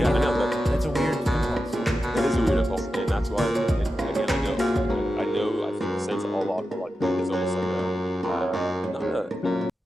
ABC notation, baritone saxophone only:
X:1
M:4/4
L:1/16
Q:"Swing 16ths" 1/4=99
K:F#
V:1 name="Baritone saxophone" clef=bass
B,,4- B,, z C,2 B,,3 A,,2 B,, A,,2- | A,,2 z4 A,,3 z C,,2 C,2 A,,2 | G,,6 F,,2 G,,3 z3 F,,2 | F,,6 E,,2 F,,3 D,, z2 A,,2 |]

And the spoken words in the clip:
Yeah, I know have- that That's a weird impulse. It is a weird impulse, and that's why. And, and again, I know, I, I, I know, I think the sense a lot, a lot of people get is almost like a, uh, not a,